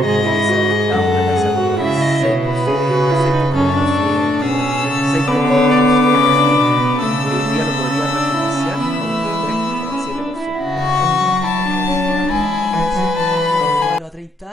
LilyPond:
<<
  \new Staff \with { instrumentName = "Violin" } { \time 4/4 \key cis \minor \tempo 4 = 69 r1 | \key a \major cis'''4 e'''4 d'''2 | e'''2 e'''4. r8 | r16 cis'''8. a''4 gis''4 a''16 b''8 gis''16 | }
  \new Staff \with { instrumentName = "Violin" } { \time 4/4 \key cis \minor dis''4 fis''4 e''16 dis''16 cis''16 b'4~ b'16 | \key a \major a'4 gis'8 a'8 b'16 cis''16 d''16 b'4~ b'16 | a'2 e'4. r8 | fis'4 e'16 d'16 cis'16 d'16 e'8 b'4. | }
  \new Staff \with { instrumentName = "Viola" } { \time 4/4 \key cis \minor gis'16 e'16 fis'16 gis'16 a'8 gis'16 fis'16 e'4 gis'16 fis'16 e'16 dis'16 | \key a \major cis'16 d'8. cis'4 b4 cis'16 d'8 b16 | a16 gis16 a16 b16 cis'16 d'16 e'16 cis'16 b16 a16 gis16 a16 b16 cis'16 d'16 e'16 | r1 | }
  \new Staff \with { instrumentName = "Cello" } { \clef bass \time 4/4 \key cis \minor gis,4 fis,8 gis,8 cis8 b,8 cis4 | \key a \major fis,8 a,8 b,8 cis8 d4 cis8 b,8 | cis2 e4. r8 | cis8 e16 fis4~ fis16 gis8 e16 fis16 e8 d8 | }
>>